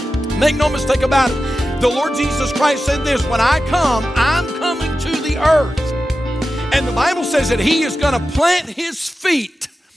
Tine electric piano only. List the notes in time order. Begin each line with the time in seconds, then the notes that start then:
Already playing: A#3 D4 E4 G4 A4
0.04 A4
0.62 C4 D4 G4 A4
1.10 C4 D4 G4 A4
1.58 C4 D4 G4 A4
2.06 C4 D4 G4 A4
2.54 C4 D4 G4 A4
3.19 C4 D#4 G4 A4
3.67 C4 D#4 G4 C5
4.15 C4 D#4 G4 C5
4.64 C4 D#4 G4 A4
5.12 C4 D#4 G4 A4
5.77 C4 D4 F4 A4
6.25 C4 D4 F4 A4
6.73 C4 D4 F4 A4
7.21 C4 D4 F4 A4
7.70 C4 D4 F4 A4
8.35 A#3 C4 F#4 A4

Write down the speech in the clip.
make no mistake about it, the Lord Jesus Christ said this When I come, I'm coming to the earth. And the Bible says that He is going to plant His feet